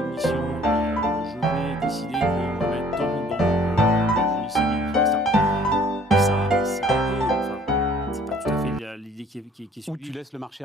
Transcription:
0.00 0.16 E4 medium
0.00 0.16 G4 medium
0.00 0.13 C5 medium
0.17 0.25 D5 medium
0.24 0.56 E1 medium
0.24 0.56 E2 medium
0.24 0.62 E4 medium
0.24 0.62 G4 medium
0.24 0.58 C5 medium
0.63 0.97 D2 medium
0.63 0.97 D3 medium
0.63 0.94 D5 medium
0.63 0.94 F5 medium
0.63 0.91 A5 loud
0.96 1.04 B5 medium
1.03 1.25 F3 soft
1.03 1.25 A3 soft
1.03 1.25 D4 medium
1.03 1.40 D5 medium
1.03 1.40 F5 medium
1.03 1.36 A5 medium
1.43 1.76 E1 medium
1.43 1.76 E2 medium
1.43 1.79 C#5 medium
1.43 1.80 E5 medium
1.43 1.76 G5 medium
1.82 2.04 E3 soft
1.82 2.04 A3 soft
1.82 2.04 C#4 medium
1.82 2.09 F5 medium
2.14 2.21 G5 medium
2.21 2.52 F1 medium
2.21 2.52 F2 medium
2.21 2.58 A4 medium
2.21 2.58 D5 medium
2.21 2.54 F5 loud
2.60 2.91 F1 medium
2.60 2.91 F2 medium
2.60 2.90 F4 medium
2.60 2.90 A4 medium
2.60 2.87 D5 medium
2.93 2.99 E5 medium
3.00 3.21 D3 soft
3.00 3.21 A3 soft
3.00 3.21 D4 medium
3.00 3.30 F4 medium
3.00 3.30 A4 medium
3.00 3.27 D5 medium
3.31 3.38 E5 medium
3.39 3.70 F1 medium
3.39 3.70 F2 medium
3.39 3.75 F4 medium
3.39 3.76 A4 medium
3.39 3.72 D5 loud
3.77 4.11 A1 loud
3.77 4.10 A2 medium
3.77 4.08 D5 medium
3.77 4.07 F#5 medium
3.77 4.04 A5 loud
4.09 4.16 B5 loud
4.16 4.38 F#3 medium
4.16 4.38 C4 medium
4.16 4.38 D4 medium
4.16 4.53 D5 medium
4.16 4.53 F#5 medium
4.16 4.49 A5 loud
4.55 4.88 D2 medium
4.55 4.88 D3 medium
4.55 4.88 G5 loud
4.94 5.16 A3 medium
4.94 5.16 C4 medium
4.94 5.16 D4 medium
4.94 5.25 C5 medium
4.94 5.25 D5 medium
4.94 5.21 F#5 loud
5.26 5.33 G5 loud
5.34 5.67 G1 medium
5.34 5.67 G2 loud
5.34 5.60 A5 loud
5.65 5.72 B5 loud
5.72 5.93 G3 medium
5.72 5.94 B3 medium
5.72 5.94 D4 medium
5.72 6.05 A5 loud
6.11 6.44 G1 medium
6.11 6.44 G2 loud
6.11 6.48 B4 medium
6.11 6.48 D5 medium
6.11 6.44 G5 loud
6.50 6.72 G3 medium
6.50 6.72 B3 soft
6.50 6.72 F4 medium
6.50 6.80 B4 medium
6.50 6.81 D5 medium
6.50 6.78 F5 loud
6.83 6.87 G5 medium
6.89 7.22 C2 medium
6.89 7.22 C3 loud
6.89 7.19 C5 medium
6.89 7.19 E5 medium
6.89 7.16 G5 loud
7.21 7.28 A5 medium
7.29 7.50 G3 medium
7.29 7.51 B3 medium
7.29 7.51 E4 soft
7.29 7.65 C5 medium
7.29 7.65 E5 medium
7.29 7.62 G5 medium
7.68 8.00 C#2 medium
7.68 8.01 C#3 medium
7.68 8.22 F#5 medium
8.07 8.28 G3 soft
8.07 8.28 A#3 soft
8.07 8.29 E4 medium
8.31 8.43 E5 medium
8.45 8.78 D2 medium
8.45 8.79 D3 medium
8.45 8.79 F#4 medium
8.45 8.79 A4 medium
8.45 8.79 D5 medium

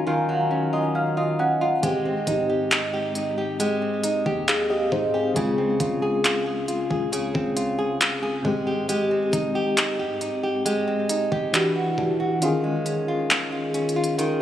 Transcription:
0.00 1.78 D#3 medium
0.00 0.28 F#3 medium
0.00 0.50 C#4 medium
0.00 1.79 C#4 medium
0.00 1.80 D#4 medium
0.00 1.81 F#4 medium
0.00 1.84 G#5 medium
0.00 1.84 A#5 medium
0.07 3.57 D#3 medium
0.07 0.72 F4 medium
0.07 0.69 F5 medium
0.29 1.83 F#3 medium
0.51 0.94 C#4 medium
0.73 1.16 F4 medium
0.73 0.94 D#5 medium
0.95 1.38 C#4 medium
0.95 1.16 F5 medium
1.17 1.60 F4 medium
1.17 1.38 D#5 medium
1.39 1.92 C#4 medium
1.39 1.80 F#5 medium
1.61 1.92 F4 medium
1.81 2.26 G#1 loud
1.81 5.31 G#2 medium
1.81 5.32 G#3 medium
1.81 3.59 G#3 medium
1.81 4.45 C4 medium
1.81 2.48 G4 medium
1.81 kick loud
1.81 closed hi-hat medium
1.86 4.45 G4 medium
2.05 3.81 C4 medium
2.27 4.22 G#2 loud
2.27 2.70 D#4 medium
2.27 kick loud
2.27 closed hi-hat medium
2.50 2.92 G4 medium
2.71 3.15 D#4 medium
2.71 clap loud
2.71 closed hi-hat medium
2.94 3.37 G4 medium
3.15 4.03 D#4 medium
3.15 closed hi-hat medium
3.38 3.59 G4 medium
3.60 7.10 G#3 medium
3.60 4.25 G4 medium
3.60 closed hi-hat medium
3.82 5.58 C4 medium
4.04 4.47 D#4 medium
4.04 closed hi-hat medium
4.26 4.90 D#2 loud
4.26 4.69 G4 medium
4.26 kick medium
4.48 4.91 D#4 medium
4.48 4.69 G#4 medium
4.48 4.69 F5 medium
4.48 clap loud
4.48 closed hi-hat medium
4.70 5.13 G4 medium
4.70 4.91 G4 medium
4.70 4.91 D#5 medium
4.92 5.34 G#2 medium
4.92 5.45 D#4 medium
4.92 5.13 D#4 medium
4.92 5.13 C5 medium
4.92 kick medium
5.14 5.36 C4 medium
5.14 5.36 G4 medium
5.14 5.56 G#4 medium
5.34 5.79 C#2 loud
5.34 8.40 C#3 medium
5.34 7.11 C#3 medium
5.34 8.41 G#3 medium
5.34 8.41 C4 medium
5.34 6.02 G#4 medium
5.34 kick loud
5.34 closed hi-hat medium
5.39 8.42 F4 medium
5.58 7.34 C4 medium
5.80 6.87 C#2 loud
5.80 6.23 F4 medium
5.80 kick medium
5.80 closed hi-hat medium
6.02 6.46 G#4 medium
6.24 6.67 F4 medium
6.24 clap loud
6.24 closed hi-hat medium
6.46 6.90 G#4 medium
6.68 7.55 F4 medium
6.68 closed hi-hat medium
6.90 7.33 C#2 loud
6.90 7.13 G#4 medium
6.90 kick medium
7.12 8.54 C#3 medium
7.12 7.78 G#4 medium
7.12 closed hi-hat medium
7.34 8.41 C#2 medium
7.34 9.11 C4 medium
7.34 kick medium
7.56 7.99 F4 medium
7.56 closed hi-hat medium
7.79 8.22 G#4 medium
8.01 clap loud
8.01 closed hi-hat medium
8.23 8.66 G#4 medium
8.43 9.30 G#1 medium
8.43 11.49 G#2 medium
8.43 11.49 G#3 medium
8.43 8.88 G#3 medium
8.43 11.50 C4 medium
8.43 kick loud
8.48 11.51 G4 medium
8.67 8.89 G4 medium
8.89 10.64 G#3 medium
8.89 9.55 G4 medium
8.89 closed hi-hat medium
9.11 10.86 C4 medium
9.33 10.01 G#1 loud
9.33 9.76 D#4 medium
9.33 kick loud
9.33 closed hi-hat medium
9.55 9.99 G4 medium
9.77 10.20 D#4 medium
9.77 clap loud
9.77 closed hi-hat medium
9.99 10.41 G#2 loud
9.99 10.42 G4 medium
10.21 11.09 D#4 medium
10.21 closed hi-hat medium
10.43 10.65 G4 medium
10.65 11.63 G#3 medium
10.65 11.31 G4 medium
10.65 closed hi-hat medium
10.88 11.63 C4 medium
11.09 11.63 D#4 medium
11.09 closed hi-hat medium
11.32 11.95 E1 loud
11.32 11.63 G4 medium
11.32 kick medium
11.53 12.41 E3 medium
11.53 12.42 E3 medium
11.53 12.42 D4 medium
11.53 12.42 F#4 medium
11.53 12.43 G4 medium
11.53 clap loud
11.53 closed hi-hat medium
11.76 12.19 F#4 medium
11.98 12.42 D#1 loud
11.98 12.51 D4 medium
11.98 kick medium
12.20 12.42 F#4 medium
12.40 14.41 D#3 medium
12.40 14.18 D#3 medium
12.40 14.41 C#4 medium
12.40 13.07 F4 medium
12.40 14.41 F4 medium
12.40 closed hi-hat medium
12.45 14.41 G#4 medium
12.64 14.40 G#3 medium
12.86 13.29 C#4 medium
12.86 closed hi-hat medium
13.08 13.51 F4 medium
13.30 13.73 C#4 medium
13.30 clap loud
13.30 closed hi-hat medium
13.52 13.95 F4 medium
13.74 14.41 C#4 medium
13.74 closed hi-hat soft
13.89 closed hi-hat soft
13.96 14.18 F4 medium
14.04 closed hi-hat medium
14.18 14.41 D#3 medium
14.18 14.41 F4 medium
14.18 closed hi-hat medium

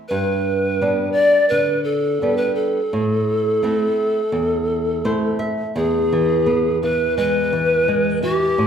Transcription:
0.08 0.79 G2 medium
0.08 1.11 B4 medium
0.81 1.38 G3 soft
0.81 1.38 B3 soft
0.81 1.38 D4 soft
1.12 1.47 D5 loud
1.49 2.20 D3 medium
1.49 1.83 B4 medium
1.84 2.39 A4 medium
2.22 2.79 G3 soft
2.22 2.79 B3 soft
2.22 2.79 D4 soft
2.37 2.54 B4 medium
2.55 5.35 A4 medium
2.93 3.62 A2 medium
3.63 4.20 A3 soft
3.63 4.20 C4 soft
3.63 4.20 E4 soft
4.32 5.02 E2 medium
5.05 5.61 A3 soft
5.05 5.62 C4 soft
5.05 5.62 E4 soft
5.05 5.38 C5 medium
5.39 5.73 E5 medium
5.76 8.53 E2 medium
5.76 6.78 G#4 medium
6.12 6.46 E3 medium
6.46 6.81 B3 medium
6.82 7.16 E3 soft
6.82 7.15 B4 medium
7.17 7.51 G#3 soft
7.17 8.19 B4 medium
7.53 7.86 E3 soft
7.88 8.22 G#3 soft
8.23 8.57 E3 soft
8.23 8.66 G4 medium
8.58 8.66 A2 medium

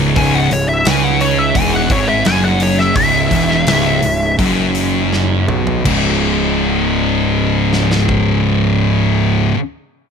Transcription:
0.00 0.13 C#1 medium
0.00 0.15 C#2 loud
0.00 5.82 C#3 medium
0.00 5.82 D#3 medium
0.00 5.82 G#3 medium
0.16 0.48 C#1 medium
0.16 0.50 C#2 loud
0.16 0.35 G#5 loud
0.16 kick loud
0.16 open hi-hat medium
0.35 0.51 F#5 medium
0.51 0.83 C#1 medium
0.51 0.79 C#2 medium
0.51 0.68 C#5 medium
0.51 open hi-hat soft
0.69 0.85 E5 medium
0.85 1.51 C#2 medium
0.85 1.54 C#3 loud
0.85 1.03 G#5 loud
0.85 snare loud
0.85 open hi-hat medium
1.04 1.20 F#5 medium
1.21 1.39 C#5 medium
1.21 open hi-hat medium
1.39 1.55 E5 medium
1.55 1.88 E1 medium
1.55 1.89 E2 loud
1.55 1.72 G#5 medium
1.55 kick loud
1.55 open hi-hat medium
1.73 1.90 F#5 loud
1.90 2.22 G#1 loud
1.90 2.24 G#2 loud
1.90 2.08 C#5 medium
1.90 kick loud
1.90 open hi-hat medium
2.09 2.25 E5 medium
2.25 2.92 F#1 medium
2.25 2.94 F#2 loud
2.25 2.43 G#5 loud
2.25 snare loud
2.25 open hi-hat medium
2.45 2.61 F#5 medium
2.60 2.79 C#5 medium
2.60 open hi-hat medium
2.79 2.95 E5 medium
2.79 snare soft
2.95 3.28 C#1 medium
2.95 3.30 C#2 loud
2.95 4.35 E5 loud
2.95 kick loud
2.95 open hi-hat medium
3.31 3.64 E1 loud
3.31 3.65 E2 loud
3.31 kick medium
3.31 open hi-hat medium
3.51 snare soft
3.67 4.00 C#1 medium
3.67 4.02 C#2 loud
3.67 snare loud
3.67 open hi-hat medium
4.02 4.36 C#1 medium
4.02 4.32 C#2 medium
4.02 open hi-hat medium
4.39 5.44 F#1 medium
4.39 5.47 F#2 loud
4.39 kick loud
4.39 open hi-hat medium
4.75 open hi-hat medium
5.13 snare medium
5.48 5.83 B1 loud
5.48 5.84 B2 loud
5.48 mid tom medium
5.67 floor tom medium
5.84 9.51 C#1 medium
5.84 9.54 C#2 medium
5.84 9.56 G#2 medium
5.84 9.52 C#3 medium
5.84 9.52 G#3 medium
5.84 9.52 D#4 medium
5.84 kick loud
5.84 crash medium
5.88 9.58 C#3 loud
7.73 snare medium
7.91 snare medium
8.09 kick medium

